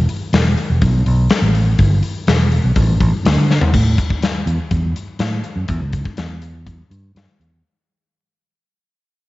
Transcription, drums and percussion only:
0.09 open hi-hat
0.33 snare, open hi-hat
0.57 open hi-hat
0.82 kick, open hi-hat
1.06 open hi-hat
1.30 snare, open hi-hat
1.55 open hi-hat
1.79 kick, open hi-hat
2.03 open hi-hat
2.27 snare, open hi-hat
2.52 open hi-hat
2.76 kick, open hi-hat
3.01 kick, open hi-hat
3.25 snare, open hi-hat
3.51 snare
3.61 floor tom
3.73 kick, crash
3.98 kick, closed hi-hat
4.10 kick
4.22 snare, closed hi-hat
4.47 closed hi-hat
4.71 kick, closed hi-hat
4.96 closed hi-hat
5.19 snare, closed hi-hat
5.44 closed hi-hat
5.68 kick, closed hi-hat
5.93 kick, closed hi-hat
6.05 kick
6.17 snare, closed hi-hat
6.42 closed hi-hat
6.67 kick, closed hi-hat
6.91 closed hi-hat
7.16 snare, closed hi-hat
7.41 closed hi-hat

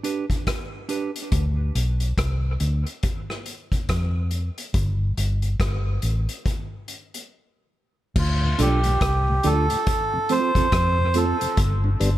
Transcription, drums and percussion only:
0.04 closed hi-hat
0.30 kick, closed hi-hat
0.47 kick, cross-stick, closed hi-hat
0.89 closed hi-hat
1.16 closed hi-hat
1.32 kick, closed hi-hat
1.75 closed hi-hat
2.00 closed hi-hat
2.18 kick, cross-stick, closed hi-hat
2.60 closed hi-hat
2.87 closed hi-hat
3.03 kick, closed hi-hat
3.30 cross-stick
3.46 closed hi-hat
3.72 kick, closed hi-hat
3.89 kick, cross-stick, closed hi-hat
4.31 closed hi-hat
4.58 closed hi-hat
4.74 kick, closed hi-hat
5.18 closed hi-hat
5.42 closed hi-hat
5.60 kick, cross-stick, closed hi-hat
6.02 closed hi-hat
6.29 closed hi-hat
6.46 kick, closed hi-hat
6.88 closed hi-hat
7.14 closed hi-hat
8.16 kick, crash
8.59 closed hi-hat
8.84 closed hi-hat
9.01 kick, cross-stick, closed hi-hat
9.43 closed hi-hat
9.70 closed hi-hat
9.87 kick, closed hi-hat
10.29 closed hi-hat
10.55 kick, closed hi-hat
10.72 kick, cross-stick, closed hi-hat
11.14 closed hi-hat
11.41 closed hi-hat
11.57 kick, closed hi-hat
12.01 closed hi-hat

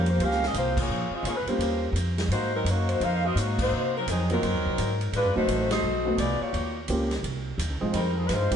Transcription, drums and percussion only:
0.06 ride
0.20 ride
0.31 snare
0.43 snare
0.54 hi-hat pedal, ride
0.77 kick, crash
1.25 hi-hat pedal, ride
1.47 ride
1.60 ride
1.96 hi-hat pedal, ride
2.18 snare, ride
2.31 ride
2.66 hi-hat pedal, ride
2.89 ride
3.01 ride
3.37 hi-hat pedal, ride
3.59 kick, crash
4.08 hi-hat pedal, ride
4.30 ride
4.43 ride
4.78 hi-hat pedal, ride
5.01 ride
5.13 ride
5.48 hi-hat pedal, ride
5.71 snare, ride
6.18 hi-hat pedal, ride
6.54 ride
6.88 hi-hat pedal, ride
7.11 snare, ride
7.24 ride
7.59 hi-hat pedal, ride
7.94 ride
8.29 snare, hi-hat pedal, ride
8.52 kick, ride

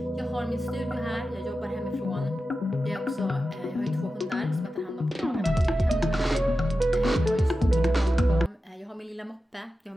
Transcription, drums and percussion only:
0.23 closed hi-hat
0.57 closed hi-hat
0.68 percussion blips
0.91 closed hi-hat, percussion blips
1.14 percussion blips
1.36 closed hi-hat
1.70 closed hi-hat
2.05 closed hi-hat
2.39 closed hi-hat
2.50 percussion blips
2.73 closed hi-hat
2.96 percussion blips
3.07 percussion blips
3.18 closed hi-hat
3.30 percussion blips
3.52 closed hi-hat
3.86 closed hi-hat
4.20 closed hi-hat
4.32 percussion blips
5.11 snare
5.15 snare
5.19 snare, mid tom
5.34 mid tom
5.45 closed hi-hat
5.57 kick, closed hi-hat
5.61 closed hi-hat
5.64 closed hi-hat, percussion blips
5.79 kick, closed hi-hat
5.91 closed hi-hat
6.02 closed hi-hat, percussion blips
6.14 snare, percussion blips
6.19 snare
6.25 snare
6.31 snare
6.36 closed hi-hat
6.59 percussion blips
6.70 closed hi-hat
6.82 closed hi-hat
6.93 closed hi-hat, percussion blips
7.05 snare
7.07 snare
7.09 snare
7.11 snare
7.14 kick, snare, closed hi-hat
7.27 closed hi-hat
7.39 kick, closed hi-hat
7.50 percussion blips
7.61 kick, closed hi-hat
7.73 closed hi-hat
7.84 closed hi-hat, percussion blips
7.96 snare, percussion blips
8.07 closed hi-hat
8.18 kick, closed hi-hat, percussion blips
8.41 percussion blips

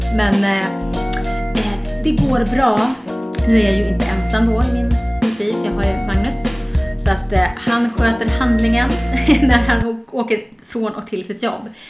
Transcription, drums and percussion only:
0.01 closed hi-hat
0.32 snare, closed hi-hat
0.50 closed hi-hat
0.63 closed hi-hat
0.93 closed hi-hat
1.24 closed hi-hat
1.55 snare, closed hi-hat
1.85 closed hi-hat
2.17 closed hi-hat
2.46 closed hi-hat
2.77 snare, closed hi-hat
3.08 closed hi-hat
3.38 kick, closed hi-hat
3.69 closed hi-hat
4.00 snare, closed hi-hat
4.30 closed hi-hat
4.61 kick, closed hi-hat
4.91 kick, closed hi-hat
5.22 snare, closed hi-hat
5.40 closed hi-hat
5.52 closed hi-hat
5.83 kick, closed hi-hat
6.14 kick, closed hi-hat
6.45 snare, closed hi-hat
6.75 kick, closed hi-hat
7.06 kick, closed hi-hat
7.36 kick, closed hi-hat
7.67 snare, closed hi-hat
7.97 kick, closed hi-hat
8.28 kick, closed hi-hat
8.59 closed hi-hat
8.90 snare, closed hi-hat
9.19 closed hi-hat
9.51 kick, closed hi-hat

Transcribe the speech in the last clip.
Men äh, det går bra. Nu är jag ju inte ensam då i min, mitt liv, jag har ju Magnus. Så att äh, han sköter handlingen när han åker från och till sitt jobb.